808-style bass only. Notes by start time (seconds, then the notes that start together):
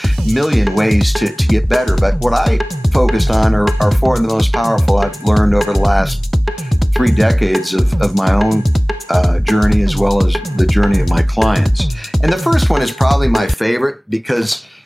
0.04 F#1
0.91 C#2
1.39 C#2
1.64 F#1
1.88 E1
2.84 C#2
2.94 F#1
3.19 F#1
3.33 F#1
3.67 F#1
3.81 F#2
3.91 F#1
4.78 C#2
5.26 C#2
5.51 F#1
5.75 E1
6.71 C#2
6.82 F#1
7.06 C#2
7.20 F#2
7.78 F#1
8.65 C#2
9.14 C#2
9.38 F#1
9.62 E1
10.59 C#2
10.69 F#1
10.93 F#1
11.07 F#1
11.41 F#1
11.56 F#2
11.66 F#1
12.52 C#2
13.00 C#2
13.24 F#1
13.49 E1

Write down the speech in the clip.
million ways to to get better. But what I focused on are, are four of the most powerful I've learned over the last three decades of, of my own uh, journey as well as the journey of my clients. And the first one is probably my favorite because